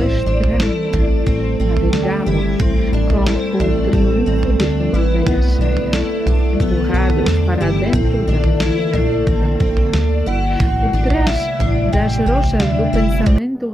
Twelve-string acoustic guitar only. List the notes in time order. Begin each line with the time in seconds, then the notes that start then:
Already playing: C4
0.26 D4
0.60 E4
0.93 D4
1.26 C4
1.60 C4
1.93 D4
2.26 E4
2.59 C4
2.93 D4
3.26 E4
3.60 D4
3.93 C4
4.26 C4
4.60 D4
4.94 E4
5.27 B3
5.61 D4
5.94 E4
6.27 D4
6.61 B3
6.94 B3
7.28 D4
7.61 E4
7.94 C4
8.27 D4
8.61 E4
8.94 D4
9.27 C4
9.60 C4
9.93 D4
10.26 E4
10.60 C4
10.93 D4
11.27 E4
11.60 D4
11.93 C4
12.26 C4
12.60 D4
12.93 E4
13.26 C4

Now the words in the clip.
é estranha navegamos com o triunfo de uma velha cheia, empurrados para dentro da neblina da manhã. Por trás das rochas do pensamento